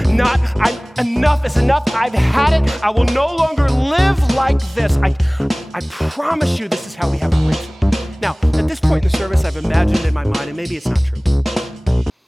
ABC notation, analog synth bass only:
X:1
M:4/4
L:1/16
Q:"Swing 16ths" 1/4=99
K:G#dor
V:1 name="Analog synth bass" clef=bass
G,,,2 z G,,, z2 B,,, B,,, z C,, C,, z3 B,,, =D,, | C,,2 z E,, z2 C,, C,, C,, z C, z C,, C,, z =D,, | C,,2 z C,, z2 D,, D,, z E,, E,, z3 C,, =E,, | D,,2 z =G,, z2 D,, D,, D,, z D, z D,, D,, z =A,,, |
G,,,2 z G,,, z2 B,,, B,,, z C,, C,, z3 B,,, =D,, |]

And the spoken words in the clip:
not I'm enough is enough. I've had it. I will no longer live like this. I, I promise you, this is how we have a breakthrough. Now, at this point in the service, I've imagined in my mind, and maybe it's not true,